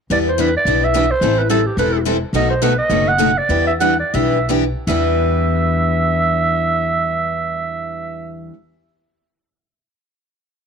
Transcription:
0.10 E2 E3 G3 B3 D4 E4 G4 B4 D5
0.29 C5
0.38 E3 G3 B3 D4 E4 G4 B4
0.57 D5
0.65 B1 E3 G3 B3 D4 E4 G4 B4
0.84 E5
0.94 E3 G3 B3 D4 E4 G4 B4
1.11 C5
1.21 A1 E3 G3 C4 E4 A4
1.39 B4
1.49 E3 G3 C4 E4 A4
1.66 G4
1.77 E1 E3 G3 C4 E4 A4 B4
2.06 E3 G3 C4 E4 A4
2.33 B1 B2 D#3 F#3 A3 B3 D#4 F#4 A4 D#5
2.50 C5
2.62 B2 D#3 F#3 A3 B3 D#4 F#4 A4 B4
2.78 D#5
2.89 F#1 B2 D#3 F#3 A3 B3 D#4 F#4 A4
3.08 F#5
3.18 B2 D#3 F#3 A3 B3 D#4 F#4 A4
3.38 D5
3.49 E2 E3 G3 B3 D4 E4 G4 B4
3.67 E5
3.80 E3 G3 B3 D4 E4 G4 B4 F#5
4.00 D5
4.14 B1 E3 G3 B3 D4 E4 G4 B4 E5
4.49 E3 G3 B3 D4 E4 G4 B4
4.87 E2 E3 G3 B3 D4 E4 G4 B4 E5

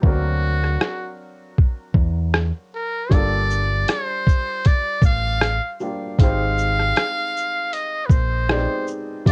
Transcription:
0.02 D2 F#3 A#3 C4 F#4, kick
0.06 D4 A#4
0.64 cross-stick
0.81 cross-stick
1.58 kick
1.94 E2, kick
2.34 cross-stick
2.75 A#4
3.09 G1 G3 A#3 D4 F4 D5, kick, closed hi-hat
3.15 A4
3.50 shaker
3.88 C5, cross-stick, closed hi-hat
4.27 kick, shaker
4.65 D5, kick, closed hi-hat
5.02 A1 F5, kick, shaker
5.41 cross-stick, closed hi-hat
5.80 G3 A#3 D4 F4 G4, shaker
6.18 G#1 G#3 C4 D#4 G4 F5, kick, closed hi-hat
6.23 C5
6.58 shaker
6.79 cross-stick
6.96 cross-stick, closed hi-hat
7.37 shaker
7.73 D#5, closed hi-hat
8.06 A#1 B4, kick, shaker
8.11 C5
8.49 G#3 B3 D#4 G4 D5, cross-stick, closed hi-hat
8.56 C4
8.88 shaker
9.26 F2 G3 C4 E4 D5, kick, closed hi-hat

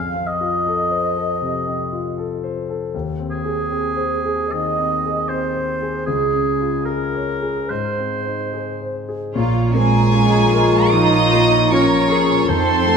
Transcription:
Already playing: F2 F5
0.14 C4
0.27 D#5
0.41 F4
0.67 A4
0.91 C5
1.17 A4
1.41 C3
1.67 C4
1.93 F4
2.18 A4
2.43 C5
2.69 A4
2.94 D#2
3.20 C4
3.31 G#4
3.45 G#4
3.70 C4
3.96 C5
4.25 G#4
4.50 D#3 D#5
4.79 C4
5.05 G#4
5.28 C4 C5
5.55 C5
5.82 G#4
6.06 C#2 G#4
6.33 C#4
6.60 F4
6.85 G#4 A#4
7.14 C#5
7.42 G#4
7.70 G#2 C5
7.98 C4
8.25 D#4
8.53 G#4
8.81 C5
9.09 G#4
9.34 A#1 A#2 F4 C#5 A#5
9.73 G#3 A#3 C4 G#4 G#5
10.13 C#4 F4
10.53 F4 A#4
10.92 F3 D#4 D#5 D#6
11.33 A#3
11.70 C#4 F4 A#4 C#5 C#6
12.10 G#4 A#4
12.48 F2 C4 D#4 A4 C5 A5 C6
12.86 A3

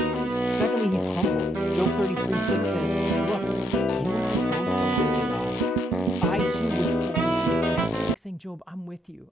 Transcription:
Already playing: D#4
0.00 D#2 D#4 F#4 B4
0.14 B3, short guiro
0.30 B1, high conga, long guiro
0.61 D#4 F#4 B4, high conga, short guiro
0.76 short guiro
0.92 F#2, high conga, long guiro
1.23 D#2 D#4 F#4 B4, high conga, short guiro
1.39 short guiro
1.55 E2 G3, high conga, long guiro
1.85 B3 E4 G4 B4, high conga, short guiro
2.02 short guiro
2.17 B1 B3, high conga, long guiro
2.32 A3
2.48 G2 E4 G4 B4, high conga, short guiro
2.63 G3, short guiro
2.79 E2, high conga, long guiro
3.10 E4 G4 B4, high conga, short guiro
3.27 short guiro
3.42 B1, high conga, long guiro
3.73 C2 E4 G4 B4 E5, high conga, short guiro
3.89 A5, short guiro
4.04 B1 F#3, high conga, long guiro
4.35 B3 D#4 F#4 B4, high conga, short guiro
4.52 B3, short guiro
4.67 F#2, high conga, long guiro
4.97 D#2 D#4 F#4 A4, high conga, short guiro
5.14 short guiro
5.29 B1, high conga, long guiro
5.60 D#4 F#4 B4, high conga, short guiro
5.76 high conga, short guiro
5.91 F#2, high conga, long guiro
6.07 high conga
6.22 D#2 F#3 A3 D#4 F#4 B4, low conga, short guiro
6.38 G3 B3, low conga, short guiro
6.54 E2, high conga, long guiro
6.69 B3 D#4
6.84 E4 G4 B4, high conga, short guiro
7.01 short guiro
7.14 B1 B3 E4, high conga, low conga, long guiro
7.46 E2 E4 G4 B4, high conga, short guiro
7.62 B3 D#4, short guiro
7.77 A1 C4 E4, high conga, low conga, long guiro
7.93 A3 C4
8.09 E4 A4 C5, high conga, short guiro

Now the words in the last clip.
Secondly, he's humble. Job 33 6 says, Look, you and I both belong to God. I too was formed from clay. He's like saying, Job, I'm with you.